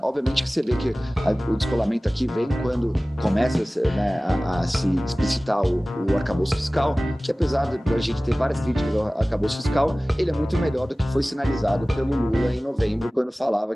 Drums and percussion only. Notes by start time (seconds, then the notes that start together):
0.27 kick, closed hi-hat, cowbell, vibraslap
0.50 closed hi-hat
0.71 kick, closed hi-hat
0.95 closed hi-hat
1.16 kick, cross-stick, closed hi-hat
1.39 closed hi-hat
1.61 kick, open hi-hat
1.83 closed hi-hat
2.06 kick, closed hi-hat
2.28 closed hi-hat
2.50 kick, closed hi-hat
2.73 closed hi-hat
2.95 kick, snare
3.25 snare
3.55 snare
3.84 kick, crash
4.08 closed hi-hat
4.29 kick, closed hi-hat
4.53 closed hi-hat
4.74 kick, cross-stick, closed hi-hat
4.97 closed hi-hat
5.19 kick, open hi-hat
5.41 closed hi-hat
5.63 kick, closed hi-hat
5.86 closed hi-hat
6.08 kick, closed hi-hat
6.30 closed hi-hat
6.52 kick, cross-stick, closed hi-hat
6.76 closed hi-hat
6.97 kick, closed hi-hat
7.20 closed hi-hat
7.42 kick, closed hi-hat
7.65 closed hi-hat
7.86 kick, closed hi-hat
8.09 closed hi-hat
8.31 kick, cross-stick, closed hi-hat
8.54 closed hi-hat
8.76 kick, open hi-hat
8.98 closed hi-hat
9.21 kick, closed hi-hat
9.44 closed hi-hat
9.66 kick, closed hi-hat
9.88 closed hi-hat
10.10 kick, cross-stick, closed hi-hat
10.34 closed hi-hat
10.55 kick, cross-stick, closed hi-hat
10.78 closed hi-hat
11.00 kick, closed hi-hat
11.23 closed hi-hat
11.44 kick, closed hi-hat
11.68 closed hi-hat
11.89 kick, cross-stick, closed hi-hat
12.12 closed hi-hat
12.34 kick, open hi-hat
12.56 closed hi-hat
12.78 kick, closed hi-hat
13.01 closed hi-hat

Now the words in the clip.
Obviamente que você vê que a, o descolamento aqui vem quando começa né, a, a, se explicitar o, o arcabouço fiscal, que apesar da gente ter várias críticas ao arcabouço fiscal, ele é muito melhor do que foi sinalizado pelo Lula em novembro, quando falava